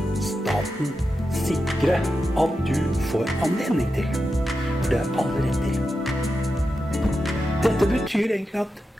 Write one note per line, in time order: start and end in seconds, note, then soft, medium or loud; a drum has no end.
0.00 0.24 G1 medium
0.00 0.62 G3 medium
0.00 0.62 B3 medium
0.00 0.63 D4 medium
0.00 0.61 F#4 medium
0.00 0.63 F#4 medium
0.00 0.62 A4 medium
0.00 0.64 A4 medium
0.00 0.61 B4 medium
0.14 high conga medium
0.14 shaker soft
0.30 shaker soft
0.49 0.61 G1 medium
0.49 clap medium
0.63 3.75 F3 medium
0.63 3.75 G4 medium
0.63 3.75 A4 medium
0.63 8.07 E5 medium
0.63 high conga medium
0.63 shaker medium
0.85 shaker soft
0.99 1.46 F1 medium
0.99 kick loud
0.99 shaker soft
1.19 high conga medium
1.32 1.99 G3 medium
1.32 2.00 C4 medium
1.32 2.00 E4 medium
1.32 2.01 F4 medium
1.32 shaker medium
1.36 2.01 A4 medium
1.54 2.04 F1 medium
1.54 shaker soft
1.69 clap medium
1.69 shaker soft
1.89 high conga medium
2.01 2.19 C2 medium
2.01 2.68 G3 medium
2.01 2.69 C4 medium
2.01 2.70 E4 medium
2.01 2.70 F4 medium
2.01 2.71 A4 loud
2.01 shaker medium
2.23 kick loud
2.23 low conga medium
2.23 shaker soft
2.38 high conga medium
2.38 shaker soft
2.59 3.03 F1 medium
2.69 3.74 G3 medium
2.69 3.75 C4 medium
2.69 3.76 E4 medium
2.69 low conga medium
2.74 3.77 F4 medium
2.74 3.78 A4 medium
2.74 shaker medium
2.93 kick medium
2.93 high conga medium
2.93 shaker soft
3.09 shaker soft
3.28 3.40 F1 medium
3.28 clap medium
3.43 high conga medium
3.43 shaker medium
3.64 shaker soft
3.78 4.25 C2 medium
3.78 6.54 C3 medium
3.78 6.55 D4 medium
3.78 6.55 B4 medium
3.78 shaker soft
3.98 high conga medium
4.11 4.78 G3 medium
4.11 4.79 C4 medium
4.11 4.79 D4 medium
4.11 4.80 E4 medium
4.11 low conga medium
4.11 shaker medium
4.15 4.80 B4 medium
4.33 4.84 C2 medium
4.33 kick loud
4.33 shaker soft
4.48 clap medium
4.48 shaker soft
4.67 high conga medium
4.81 4.98 G1 medium
4.81 5.47 G3 medium
4.81 5.48 C4 medium
4.81 5.49 D4 medium
4.81 5.50 E4 medium
4.81 5.50 B4 loud
4.81 kick loud
4.81 shaker medium
5.02 low conga medium
5.02 shaker soft
5.18 high conga medium
5.18 shaker soft
5.38 5.82 C2 medium
5.48 6.53 G3 medium
5.48 6.55 C4 medium
5.53 6.55 D4 medium
5.53 6.56 E4 medium
5.53 6.57 B4 medium
5.53 kick medium
5.53 low conga medium
5.53 shaker medium
5.73 high conga medium
5.73 shaker soft
5.89 shaker soft
6.07 6.51 C2 medium
6.07 clap medium
6.23 high conga medium
6.23 shaker medium
6.44 shaker soft
6.57 7.04 D2 medium
6.57 8.07 D3 medium
6.57 8.07 F#4 medium
6.57 8.07 A4 medium
6.57 8.07 C#5 medium
6.57 8.07 A5 medium
6.57 kick loud
6.57 shaker soft
6.78 high conga medium
6.90 7.57 F#3 medium
6.90 7.58 C#4 medium
6.90 7.59 D4 medium
6.90 7.59 E4 medium
6.90 shaker medium
6.95 7.59 A4 medium
7.12 7.63 D2 medium
7.12 shaker soft
7.27 clap medium
7.27 shaker soft
7.47 high conga medium
7.61 7.77 A1 medium
7.61 8.07 F#3 loud
7.61 8.07 C#4 medium
7.61 8.07 D4 medium
7.61 8.07 E4 medium
7.61 8.07 A4 loud
7.61 shaker medium
7.81 kick loud
7.81 low conga medium
7.81 shaker soft
7.96 high conga medium
7.96 shaker soft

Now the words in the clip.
staten sikre at du får anledning til. For det har alle rett til. Dette betyr egentlig at